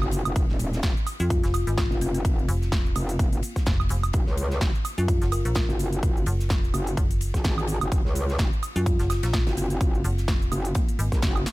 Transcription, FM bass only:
1.20 1.41 F2 loud
1.44 1.65 F1 loud
1.67 1.89 G#1 loud
2.48 2.94 F1 loud
3.67 3.89 F1 loud
3.90 4.12 F1 loud
4.98 5.19 F#2 loud
5.22 5.43 F#1 loud
5.45 5.67 A#1 loud
6.27 6.72 F#1 loud
6.97 7.32 F#1 medium
8.76 8.97 F#2 loud
9.00 9.21 F#1 loud
9.23 9.45 A#1 loud
10.04 10.50 F#1 loud
10.99 11.10 G#1 loud

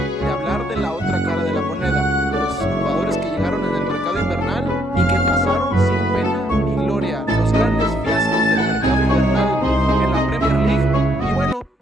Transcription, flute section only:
0.20 0.74 C#6 medium
0.75 0.81 E6 medium
1.01 1.28 F#6 medium
1.28 1.55 B5 medium
1.54 1.81 C#6 medium
1.79 2.32 F#6 medium
2.32 2.59 D6 medium
2.60 3.12 C#6 medium
3.11 3.17 A5 medium
3.37 3.88 B5 medium
3.89 4.16 D6 medium
4.16 4.22 F6 medium
4.41 4.47 A5 medium
4.68 4.74 B5 medium
4.94 5.45 F6 loud
5.46 5.72 C#6 medium
5.72 6.24 B5 medium
6.25 6.31 A5 medium
6.50 6.56 C#6 medium
7.28 7.34 A6 loud
7.55 7.61 D#6 medium
7.80 7.86 E6 medium
8.06 8.57 A6 loud
8.58 8.84 F#6 loud
8.83 9.10 G#6 medium
9.09 9.15 C#6 medium
9.35 9.61 G#5 medium
9.61 10.14 C6 loud
10.14 10.20 D#6 medium
10.42 10.48 E6 medium
10.67 10.73 B5 medium
10.93 10.99 C#6 medium
11.20 11.53 D#6 medium

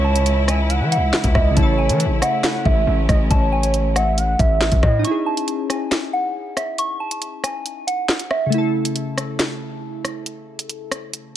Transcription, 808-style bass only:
0.00 0.82 C#2 loud
0.81 0.98 E3 loud
0.97 1.12 C#2 loud
1.24 1.35 C#2 loud
1.35 1.56 C#2 loud
1.57 1.91 A1 loud
1.89 2.07 E3 loud
2.06 2.21 A1 loud
2.65 2.86 A1 loud
2.87 3.08 A1 loud
3.09 3.30 A1 loud
3.31 4.35 A1 loud
4.39 4.71 A1 loud
4.72 4.82 A1 loud
4.83 5.04 A2 loud

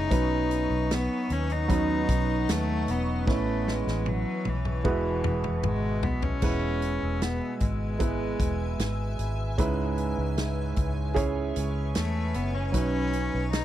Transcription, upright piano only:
0.00 0.12 G#3 medium
0.00 0.11 B3 medium
0.00 0.11 C#4 medium
0.00 0.13 E4 medium
0.00 0.13 G#4 medium
0.11 1.61 F#3 medium
0.11 1.61 B3 medium
0.11 1.61 C#4 medium
0.11 1.61 D#4 medium
0.11 1.62 B4 medium
1.68 3.19 F#3 medium
1.68 3.19 B3 medium
1.68 3.19 C#4 medium
1.68 3.19 D#4 medium
1.68 3.19 B4 medium
3.27 4.77 E3 medium
3.27 4.77 B3 medium
3.27 4.77 C#4 medium
3.27 4.77 E4 medium
3.27 4.77 B4 medium
4.84 5.99 B2 medium
4.84 6.34 G#3 medium
4.84 6.35 B3 medium
4.84 6.35 E4 medium
4.84 6.35 F#4 medium
4.84 6.35 B4 medium
6.42 7.57 B2 medium
6.42 7.92 G#3 medium
6.42 7.92 B3 medium
6.42 7.93 E4 medium
6.42 7.93 B4 medium
7.99 9.50 G#3 medium
7.99 9.50 B3 medium
7.99 9.50 E4 medium
7.99 9.51 B4 medium
9.58 10.73 G#2 medium
9.58 11.08 G#3 medium
9.58 11.08 C#4 medium
9.58 11.09 E4 medium
9.58 11.09 B4 medium
11.14 12.66 C#4 medium
11.14 12.66 E4 medium
11.14 12.65 G#4 medium
11.14 12.66 C#5 loud
12.72 13.65 F#3 medium
12.72 13.65 C#4 medium
12.72 13.65 D#4 medium
12.72 13.65 B4 medium

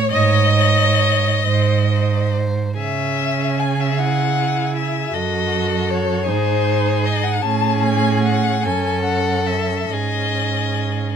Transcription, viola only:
0.12 2.08 D#5 medium
2.79 4.00 C#4 medium
3.99 5.13 E4 medium
5.14 6.26 F#4 medium
6.29 7.42 D#4 medium
7.45 8.60 C#4 medium
8.65 9.89 C#4 medium
9.91 11.15 C#4 medium

